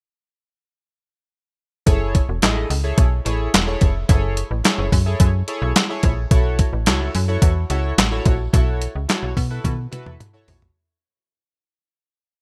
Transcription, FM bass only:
1.87 2.21 F#1 medium
2.29 2.40 E1 medium
2.43 2.65 A1 medium
2.70 2.93 C#2 medium
2.98 3.21 B1 medium
3.26 3.49 A1 medium
3.54 3.77 E1 medium
3.82 4.04 F1 medium
4.09 4.43 F#1 loud
4.51 4.62 A1 medium
4.78 4.90 F#1 medium
4.92 5.15 F#2 loud
5.20 5.43 F#2 loud
5.62 5.73 B1 loud
6.03 6.26 A#1 medium
6.31 6.65 B1 medium
6.73 6.88 A1 medium
6.87 7.09 C#2 medium
7.15 7.38 F#2 loud
7.42 7.65 E2 medium
7.70 7.93 C#2 medium
7.98 8.21 A1 medium
8.26 8.48 A#1 medium
8.53 8.88 B1 loud
8.95 9.07 C#2 medium
9.23 9.34 B1 medium
9.37 9.60 B2 medium
9.64 9.87 B2 loud
10.06 10.18 E2 medium
10.48 10.71 A#1 medium

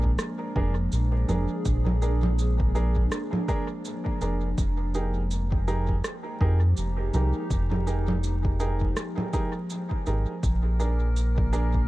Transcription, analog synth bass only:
0.00 0.16 A#1 loud
0.56 0.89 F1 loud
0.93 1.25 A#1 medium
1.29 1.47 F1 medium
1.66 3.09 A#1 medium
4.21 4.54 F1 loud
4.58 6.01 F1 loud
6.41 6.74 F2 loud
6.78 7.10 F1 medium
7.14 7.33 C2 loud
7.51 8.94 F1 loud
10.07 10.26 G#1 medium
10.43 11.87 A#1 medium

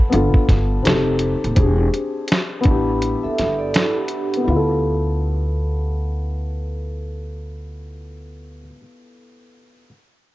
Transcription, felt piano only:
0.00 0.10 B3 medium
0.00 0.15 E4 medium
0.00 0.10 F4 medium
0.00 0.12 A4 medium
0.10 0.83 B3 medium
0.10 0.84 D4 medium
0.10 0.85 F4 medium
0.14 0.86 A4 medium
0.83 1.54 C4 medium
0.83 1.57 D#4 medium
0.83 1.57 G4 medium
0.87 1.58 A4 medium
1.56 2.65 C4 medium
1.56 2.63 D4 medium
1.56 2.66 G4 medium
1.60 2.67 G#4 medium
2.61 4.36 B3 medium
2.61 4.42 D4 medium
2.67 4.42 E4 medium
2.67 4.45 G4 medium
4.37 8.58 B3 medium
4.44 8.65 E4 medium
4.50 8.71 F4 medium
4.56 8.78 A4 medium

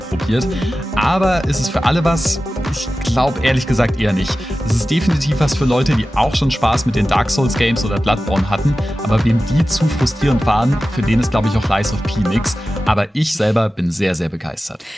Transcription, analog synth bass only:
0.11 0.18 D2 medium
0.42 0.48 G1 medium
0.52 0.59 G1 medium
0.72 0.79 G1 medium
0.93 0.99 G1 medium
1.23 1.30 G1 medium
1.33 1.40 G1 medium
1.54 1.61 G1 medium
1.74 1.81 D2 medium
2.05 2.12 G1 loud
2.15 2.22 G1 medium
2.35 2.42 G1 medium
2.56 2.63 G1 medium
2.87 2.93 G1 medium
2.97 3.03 G1 medium
3.17 3.24 G1 medium
3.38 3.44 D2 medium
3.68 3.75 G1 medium
3.78 3.85 G1 medium
3.99 4.06 G1 medium
4.19 4.26 G1 medium
4.50 4.57 G1 loud
4.60 4.67 G1 medium
4.80 4.87 G1 medium
5.01 5.08 D2 medium
5.31 5.38 G1 medium
5.42 5.48 G1 medium
5.62 5.69 G1 medium
5.82 5.89 G1 medium
6.13 6.20 G1 medium
6.23 6.30 G1 medium
6.44 6.50 G1 medium
6.64 6.71 D2 medium
6.95 7.01 G1 medium
7.05 7.12 G1 medium
7.25 7.32 G1 medium
7.46 7.52 G1 medium
7.76 7.83 G1 medium
7.87 7.93 G1 medium
8.07 8.14 G1 medium
8.27 8.34 D2 medium
8.58 8.65 G1 medium
8.68 8.75 G1 medium
8.89 8.95 G1 medium
9.09 9.16 G1 medium
9.40 9.46 G1 medium
9.50 9.57 G1 medium
9.70 9.77 G1 medium
9.91 9.97 D2 medium
10.21 10.28 G1 medium
10.31 10.38 G1 medium
10.52 10.59 G1 medium
10.72 10.79 G1 medium
11.03 11.10 G1 medium
11.13 11.20 G1 medium
11.33 11.40 G1 medium
11.54 11.61 D2 medium
11.84 11.91 G1 medium
11.95 12.01 G1 medium
12.15 12.22 G1 medium
12.35 12.42 G1 medium
12.66 12.73 G1 loud
12.76 12.83 G1 medium

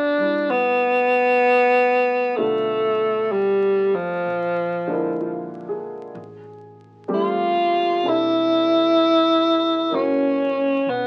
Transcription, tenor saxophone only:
0.00 0.52 D4 medium
0.50 2.37 B3 loud
2.36 3.33 A3 medium
3.32 3.96 G3 medium
3.95 5.83 F3 medium
7.14 8.10 F4 medium
8.08 9.96 E4 loud
9.95 10.91 C#4 medium
10.89 11.06 B3 medium

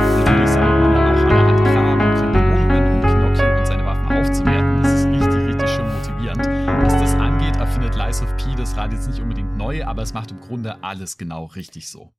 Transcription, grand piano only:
0.00 0.23 C#3 medium
0.00 0.62 G#3 soft
0.00 0.91 C#4 medium
0.00 0.22 E4 medium
0.27 2.29 G#2 medium
0.62 1.29 G#3 soft
0.96 2.30 E4 soft
1.31 1.98 G#3 medium
1.66 2.32 C#4 soft
2.00 2.33 G#3 soft
2.35 4.42 F#3 medium
2.70 4.06 C#4 soft
3.04 4.42 G#4 soft
3.39 4.79 C#5 soft
4.10 4.83 C#4 soft
4.47 6.71 C#3 medium
4.84 6.36 C#4 soft
5.21 6.77 G#4 soft
5.59 6.77 C#5 soft
6.39 6.77 C#4 soft
6.68 9.93 F#2 soft
6.73 9.98 C#3 soft
6.78 10.04 C#4 soft
6.83 10.08 F#4 soft
6.89 10.14 A4 soft
6.94 10.19 F#5 soft

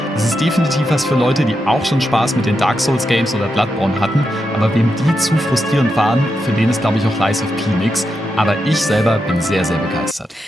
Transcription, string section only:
0.00 1.95 G3 medium
0.00 1.96 D4 medium
0.00 8.68 E4 medium
0.00 1.96 F4 medium
0.00 1.96 C5 loud
1.98 10.11 G3 medium
1.98 4.21 A#4 medium
1.98 4.21 C5 medium
4.22 6.45 A4 medium
4.22 8.67 C#5 medium
6.47 8.69 G4 medium
8.72 10.11 D4 medium
8.72 10.11 E4 medium
8.72 10.11 F4 medium
8.72 10.11 C5 medium

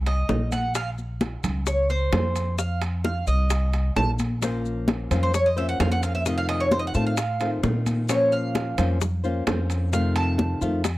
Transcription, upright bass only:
0.00 0.25 C2 medium
0.29 1.38 A#1 medium
1.44 2.09 C#2 loud
2.12 3.21 F2 loud
3.27 3.92 C2 medium
3.96 5.05 A#1 medium
5.11 5.76 F2 medium
5.80 6.88 F2 medium
6.95 7.60 A2 loud
7.63 8.72 A#2 medium
8.78 9.43 F2 medium
9.47 10.56 F2 medium
10.62 10.97 F2 loud

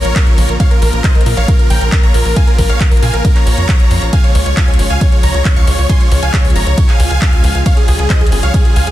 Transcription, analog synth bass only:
0.05 0.14 A#1 medium
0.27 0.36 A#1 medium
0.38 0.47 A#1 medium
0.49 0.58 A#1 medium
0.82 0.91 A#1 loud
0.93 1.02 A#1 medium
1.15 1.24 A#1 medium
1.26 1.35 A#2 loud
1.37 1.46 A#1 medium
1.70 1.79 A#1 medium
1.81 1.90 A#1 medium
2.03 2.12 A#1 medium
2.14 2.23 A#1 medium
2.25 2.34 A#1 medium
2.58 2.67 A#1 loud
2.70 2.78 A#1 medium
2.92 3.00 A#1 medium
3.02 3.11 A#2 loud
3.14 3.22 A#1 medium
3.47 3.55 A#1 medium
3.58 3.67 F2 medium
3.80 3.89 A#1 medium
3.91 4.00 F2 loud
4.02 4.11 A#1 medium
4.35 4.44 C#2 loud
4.46 4.55 C#2 medium
4.68 4.77 C#2 medium
4.79 4.88 G#1 medium
4.90 4.99 C#2 medium
5.23 5.32 C#2 medium
5.34 5.43 C#2 medium
5.56 5.65 C#2 medium
5.67 5.76 C#2 medium
5.78 5.87 C#2 medium
6.11 6.20 C#2 loud
6.22 6.31 C#2 medium
6.45 6.53 C#2 medium
6.56 6.64 G#1 loud
6.67 6.75 C#2 medium
7.00 7.08 C#2 medium
7.11 7.19 C#2 medium
7.33 7.42 C#2 medium
7.44 7.53 C#2 loud
7.55 7.64 C#2 medium
7.88 7.97 C#2 loud
7.99 8.08 C#2 medium
8.21 8.30 C#2 medium
8.32 8.41 G#1 loud
8.43 8.52 C#2 medium
8.76 8.85 C#2 medium
8.87 8.91 C#2 medium

